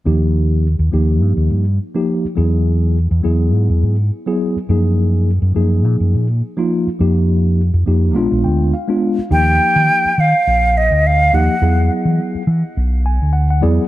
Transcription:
0.05 fingered electric bass D#2, tine electric piano F3 A#3 D#4 G4
0.79 fingered electric bass D#2
0.92 fingered electric bass D#2, tine electric piano F3 A#3 D#4 G4
1.22 fingered electric bass G2
1.37 fingered electric bass D#2
1.51 fingered electric bass G2
1.95 tine electric piano F3 A#3 D#4 G4
2.25 muted fingered electric bass stroke
2.35 fingered electric bass E2, tine electric piano F#3 B3 E4 G#4
3.11 fingered electric bass E2
3.23 fingered electric bass E2, tine electric piano F#3 B3 E4 G#4
3.53 fingered electric bass G#2
3.69 fingered electric bass E2
3.83 fingered electric bass G#2
4.27 tine electric piano F#3 B3 E4 G#4
4.56 muted fingered electric bass stroke
4.69 fingered electric bass F#2, tine electric piano F3 A#3 D#4 G#4
5.42 fingered electric bass F#2
5.55 fingered electric bass F#2, tine electric piano F3 A#3 D#4 G#4
5.85 fingered electric bass A#2
6.00 fingered electric bass F#2
6.14 fingered electric bass A#2
6.57 tine electric piano F3 A#3 D#4 F4
6.87 muted fingered electric bass stroke
6.99 fingered electric bass F2, tine electric piano F3 A#3 D#4 G4
7.74 fingered electric bass F2
7.86 fingered electric bass F2, tine electric piano F3 A#3 D#4 G4
8.15 fingered electric bass A#1, tine electric piano G#3 B3 D4 F4
8.32 fingered electric bass A#1
8.44 fingered electric bass D2, tine electric piano G5
8.74 tine electric piano F5
8.88 tine electric piano G#3 B3 D4 F4
9.18 muted fingered electric bass stroke
9.30 fingered electric bass D#2, tine electric piano F3 A#3 D#4 G4, flute G5
9.76 fingered electric bass D#3
10.05 muted fingered electric bass stroke
10.18 fingered electric bass D#3, flute F5
10.47 fingered electric bass A#1
10.77 flute D#5
10.91 fingered electric bass D2
11.07 flute F5
11.33 fingered electric bass D#2, tine electric piano F3 A#3 D#4 G4, flute F#5
11.61 fingered electric bass E2, tine electric piano F#3 B3 E4 G#4
12.05 fingered electric bass E3
12.35 muted fingered electric bass stroke
12.47 fingered electric bass E3
12.77 fingered electric bass B1
13.06 tine electric piano G#5
13.22 fingered electric bass D2
13.33 tine electric piano F#5
13.50 tine electric piano F#5
13.61 fingered electric bass E2, tine electric piano F#3 B3 E4 G#4 D5

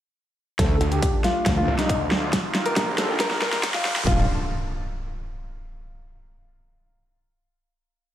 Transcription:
0.59 wobble bass D2, supersaw synth A3 D4 F4, grand piano A4, kick, snare, closed hi-hat, riser
0.81 detuned saw bass D2, closed hi-hat
0.92 grand piano G4, closed hi-hat
1.02 kick, closed hi-hat
1.24 grand piano F4, snare, closed hi-hat
1.46 wobble bass D2, kick, snare, closed hi-hat
1.57 grand piano F4
1.68 detuned saw bass C2
1.79 grand piano D#4, snare, closed hi-hat
1.89 kick, closed hi-hat
2.00 detuned saw bass D2
2.11 snare
2.33 supersaw synth D#3 D#4 G4 A#4, kick, snare, closed hi-hat
2.55 snare, closed hi-hat
2.66 grand piano A#4, closed hi-hat
2.76 wobble bass A#1, kick, snare, closed hi-hat
2.98 grand piano A4, snare, closed hi-hat
3.20 grand piano A#4, kick, snare, closed hi-hat
3.31 snare
3.42 detuned saw bass A#1, grand piano A#4, snare
3.53 snare, closed hi-hat
3.63 kick, snare, closed hi-hat
3.74 detuned saw bass D#1, grand piano F4, snare
3.85 snare
3.96 snare
4.07 wobble bass D1, supersaw synth D3 D4 F4 A4 A5, grand piano F4, kick, impact

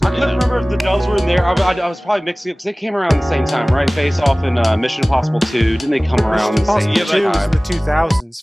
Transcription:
0.02 analog synth bass B1, grand piano A#2 B2 D#4 C#5, kick, closed hi-hat
0.41 kick, closed hi-hat
0.80 grand piano F#4 D#5, finger snap
0.99 grand piano B4 G#5
1.18 analog synth bass C#2, closed hi-hat
1.37 grand piano A#4 F#5, kick
1.57 kick, snare
3.09 analog synth bass D#2, grand piano D#3 C#4 F#4 G#4 F5, kick, closed hi-hat
3.49 closed hi-hat
3.68 analog synth bass F2, kick
3.88 snare
4.26 analog synth bass F2, kick, closed hi-hat
4.65 closed hi-hat
5.03 analog synth bass D#2, kick, closed hi-hat
5.22 analog synth bass D#3
5.41 analog synth bass D#2, snare, closed hi-hat
5.61 analog synth bass D#2, kick
5.80 closed hi-hat
5.99 analog synth bass D#2
6.17 analog synth bass G#1, grand piano G#3 F#4 G#4 B4 C#5, kick, closed hi-hat
6.57 analog synth bass G#2, kick, closed hi-hat
6.76 analog synth bass G#2
6.96 snare
7.34 analog synth bass G#1, closed hi-hat
7.53 kick
7.72 closed hi-hat
8.10 analog synth bass B1, grand piano B5, kick, closed hi-hat

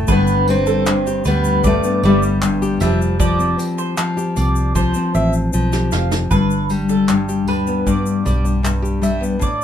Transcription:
Already playing: steel-string acoustic guitar A3, nylon-string guitar A3 D4 A4
0.07 fingered electric bass G1, nylon-string guitar G2, mandolin B4, kick, shaker
0.12 steel-string acoustic guitar B3
0.27 shaker
0.48 nylon-string guitar G3, steel-string acoustic guitar C4, tambourine
0.67 mandolin A4, shaker
0.86 nylon-string guitar G2, clap, shaker
1.07 nylon-string guitar G4, shaker
1.24 fingered electric bass D2, nylon-string guitar G3, steel-string acoustic guitar B3, mandolin B4, tambourine, shaker
1.44 shaker
1.64 nylon-string guitar G2, steel-string acoustic guitar A3, mandolin D5, kick, shaker
1.84 nylon-string guitar B3, shaker
2.03 fingered electric bass G1, nylon-string guitar G3, steel-string acoustic guitar G3, mandolin D5, tambourine
2.23 shaker
2.42 nylon-string guitar G2, clap, shaker
2.62 nylon-string guitar G4, shaker
2.80 fingered electric bass F1, nylon-string guitar F3, steel-string acoustic guitar G3, mandolin E5, tambourine, shaker
3.02 shaker
3.19 nylon-string guitar F3, mandolin D5, kick, shaker
3.39 nylon-string guitar C4, shaker
3.58 nylon-string guitar C4, tambourine, shaker
3.78 mandolin C5, shaker
3.97 nylon-string guitar F3, clap, shaker
4.17 nylon-string guitar G4, shaker
4.36 fingered electric bass C2, nylon-string guitar C4, mandolin D5, tambourine, shaker
4.56 shaker
4.75 nylon-string guitar F3, mandolin C5, kick, shaker
4.94 nylon-string guitar C4, shaker
5.15 fingered electric bass A1, nylon-string guitar C4, mandolin E5, shaker
5.33 shaker
5.53 fingered electric bass B1, nylon-string guitar F3, shaker
5.72 nylon-string guitar G4, snare, shaker
5.91 fingered electric bass F1, nylon-string guitar C4, mandolin F5, snare, shaker
6.11 snare, shaker
6.31 fingered electric bass G1, nylon-string guitar G2, mandolin B4, kick, shaker
6.51 shaker
6.70 nylon-string guitar G3, tambourine, shaker
6.89 nylon-string guitar D4, mandolin A4, shaker
7.08 nylon-string guitar G2, clap, shaker
7.29 nylon-string guitar G4, shaker
7.47 fingered electric bass D2, nylon-string guitar G3, mandolin B4, tambourine
7.67 nylon-string guitar B3, shaker
7.87 nylon-string guitar G2, mandolin D5, kick, shaker
8.06 shaker
8.25 fingered electric bass B1, nylon-string guitar G3, mandolin D5, tambourine, shaker
8.45 nylon-string guitar D4, shaker
8.63 nylon-string guitar G2, clap, shaker
8.82 nylon-string guitar G4, shaker
9.02 nylon-string guitar G3, mandolin E5, tambourine, shaker
9.21 nylon-string guitar B3, shaker
9.39 fingered electric bass A1, nylon-string guitar A2, mandolin D5, kick, shaker

